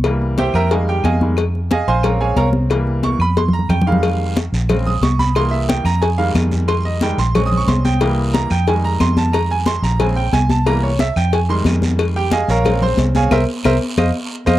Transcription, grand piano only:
<<
  \new Staff \with { instrumentName = "Grand piano" } { \time 4/4 \key f \minor \tempo 4 = 181 r4 <g' c'' e'' g''>8 <bes' e'' g'' bes''>8 <aes' ees'' f'' aes''>8 <g' g''>8 <aes' ees'' f'' aes''>8 r8 | r4 <aes' ees'' f'' aes''>8 <c'' f'' aes'' c'''>8 <bes' des'' f'' bes''>8 <aes' des'' f'' aes''>8 <bes' des'' f'' bes''>8 r8 | r4 des'''8 b''8 c'''8 bes''8 g''8 f''8~ | f''4 r4. ees'''8 des'''8 b''8 |
c'''8 e''8 g''8 bes''8 aes''8 f''8 r4 | c'''8 ees''8 g''8 c'''8 \tuplet 3/2 { des'''8 ees'''8 des'''8 } c'''8 g''8~ | g''8 r8 bes''8 g''8 aes''8 bes''8 c'''8 a''8 | bes''8 aes''8 c'''8 bes''8 aes''8 g''8 aes''8 a''8 |
bes''8 des''8 e''8 g''8 aes''8 c'''8 r4 | r8 <g' g''>8 <aes' ees'' f'' aes''>8 <bes' des'' f'' bes''>4 <c'' c'''>8 r8 <aes' des'' f'' aes''>8 | <bes' c'' e''>8 r8 <bes' c'' e''>8 r8 <c'' ees'' f''>8 r4 <c'' ees'' f''>8 | }
  \new Staff \with { instrumentName = "Grand piano" } { \clef bass \time 4/4 \key f \minor <e g bes>2 <ees g aes>4. <ees g aes>8 | r2 <aes c' des'>2 | <e g bes>4. r2 <ees g aes>8~ | <ees g aes>4 r4 <des aes c'>8 r4. |
<e g bes>4. r4 <ees g aes>4.~ | <ees g aes>4 <ees g aes>8 r8 <aes c' des'>2 | <e g bes>4. r8 <ees g aes>2~ | <ees g aes>2 <des aes c'>8 r4. |
<e g bes>8 r2 <ees g aes>4.~ | <ees g aes>2 <aes c' des'>2 | r1 | }
>>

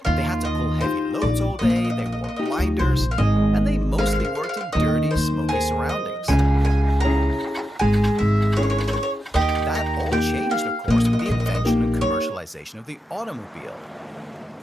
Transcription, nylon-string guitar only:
\new Staff \with { instrumentName = "Nylon-string guitar" } { \time 4/4 \key ees \major \tempo 4 = 78 ees4 <ees' f' g'>4 bes4 <ees' f' g'>4 | \key aes \major aes4 <aes' bes' c''>4 ees4 <aes' bes' c''>4 | des4 <des' fes' aes'>4 aes4 <des' fes' aes'>4 | ees4 <bes ees' g'>4 bes4 <bes ees' g'>4 | }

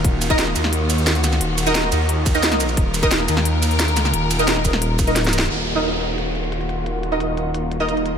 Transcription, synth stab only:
\new Staff \with { instrumentName = "Synth stab" } { \time 4/4 \key ees \minor \tempo 4 = 176 r8. <ees' bes' ees''>16 r2. | r8. <ees' bes' ees''>2 <ees' bes' ees''>4~ <ees' bes' ees''>16~ | <ees' bes' ees''>8. <ees' bes' ees''>16 r2. | r8. <ees' bes' ees''>2 <ees' bes' ees''>16 r4 |
r8. <ees' bes' ees''>16 r2. | r8. <ees' bes' ees''>2 <ees' bes' ees''>4~ <ees' bes' ees''>16 | }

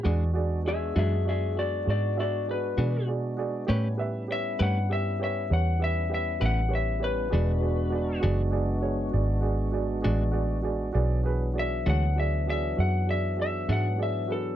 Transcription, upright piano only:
\new Staff \with { instrumentName = "Upright piano" } { \time 12/8 \key e \mixolydian \tempo 4. = 66 <fis' gis' d''>8 <fis' gis' d''>8 <fis' gis' d''>8 <fis' gis' e''>8 <fis' gis' d''>8 <fis' gis' d''>8 <fis' gis' d''>8 <fis' gis' e''>8 <fis' gis' d''>8 <fis' gis' d''>8 <fis' gis' d''>8 <fis' gis' d''>8 | <g' b' cis''>8 <g' b' e''>8 <g' b' cis''>8 <g' b' cis''>8 <g' b' e''>8 <g' b' cis''>8 <g' b' cis''>8 <g' b' e''>8 <g' b' e''>8 <g' b' e''>8 <g' b' cis''>8 <g' b' cis''>8 | <fis' gis' d''>8 <fis' gis' d''>8 <fis' gis' d''>8 <fis' gis' d''>8 <fis' gis' d''>8 <fis' gis' cis''>8 <fis' gis' d''>8 <fis' gis' d''>8 <fis' gis' d''>8 <fis' gis' d''>8 <fis' gis' d''>8 <fis' gis' d''>8 | <fis' gis' d''>8 <fis' gis' b'>8 <fis' gis' d''>8 <fis' gis' cis''>8 <fis' gis' d''>8 <fis' gis' d''>8 <fis' gis' e''>8 <fis' gis' d''>8 <fis' gis' d''>8 <fis' gis' e''>8 <fis' gis' d''>8 <fis' gis' b'>8 | }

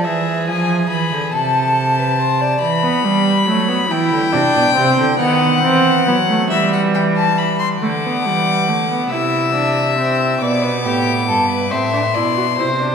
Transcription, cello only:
\new Staff \with { instrumentName = "Cello" } { \clef bass \time 6/8 \key e \phrygian \tempo 4. = 46 e8 f8 e16 d16 c4. | e8 g8 fis8 e16 d16 c16 b,16 c16 d16 | dis8 e8 fis8 e4. | d8 e8 d8 c4. |
b,8 a,8 g,8 a,8 b,8 c8 | }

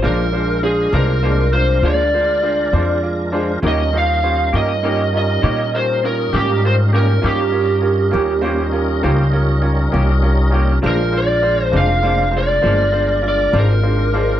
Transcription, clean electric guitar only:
\new Staff \with { instrumentName = "Clean electric guitar" } { \time 12/8 \key bes \mixolydian \tempo 4. = 67 <bes, f aes d'>8 r4 <f aes d'>8 <bes, f aes d'>8 r8 <bes, f aes d'>8 r4 <f aes d'>8 r8 <f aes d'>8 | <ees bes des' g'>8 r4 <bes des' g'>8 <ees bes des' g'>8 r8 <ees bes des' g'>8 r4 <bes des' g'>8 r8 <bes des' g'>8 | <ees bes des' g'>8 r4 <bes des' g'>8 <ees bes des' g'>8 r8 <ees bes des' g'>8 r4 <bes des' g'>8 r8 <bes des' g'>8 | <bes, f aes d'>8 r4 <f aes d'>8 <bes, f aes d'>8 r8 <bes, f aes d'>8 r4 <f aes d'>8 r8 <f aes d'>8 | }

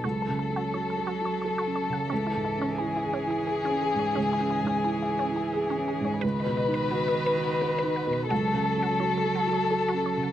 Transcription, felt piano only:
\new Staff \with { instrumentName = "Felt piano" } { \time 3/4 \key cis \minor \tempo 4 = 87 \tuplet 3/2 { cis,8 cis8 cis'8 fis'8 a'8 fis'8 a'8 cis'8 cis8 } | \tuplet 3/2 { cis,8 gis,8 cis'8 e'8 gis'8 e'8 gis'8 cis'8 gis,8 } | \tuplet 3/2 { cis,8 cis'8 gis,8 e'8 gis'8 e'8 gis'8 cis'8 gis,8 } | \tuplet 3/2 { cis,8 b,8 dis'8 fis'8 b'8 fis'8 b'8 dis'8 b,8 } |
\tuplet 3/2 { cis,8 cis8 cis'8 fis'8 a'8 fis'8 a'8 cis'8 cis8 } | }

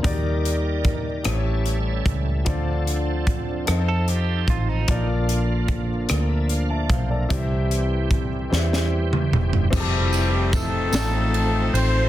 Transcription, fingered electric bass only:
\new Staff \with { instrumentName = "Fingered electric bass" } { \clef bass \time 6/8 \key f \major \tempo 4. = 50 ees,4. a,,4 cis,8 | d,4. f,4 a,,8 | bes,,4. d,4 b,,8 | c,4. e,4 e,,8 |
f,,4. a,,4 a,,8 | }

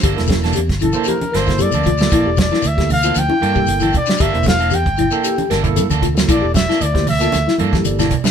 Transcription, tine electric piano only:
\new Staff \with { instrumentName = "Tine electric piano" } { \time 4/4 \key g \dorian \tempo 4 = 115 << { r1 | r1 | r1 | r2. d''4 | } \\ { r16 <bes e' a'>8. r8. <bes e' c''>8 r8 <bes e' a'>8 r8 <bes e' a'>16~ | <bes e' a'>8 r8. <bes e' a'>16 r16 <bes e' c''>16 r8 <bes e' a'>8. r8. | r16 <bes e' c''>8. r8. <bes e' a'>8 r8 <bes e' a'>8 r8 <bes e' a'>16~ | <bes e' a'>8 r8. <bes e' c''>16 r16 <bes e' a'>16 r8 <bes e' a'>8. r8. | } >> }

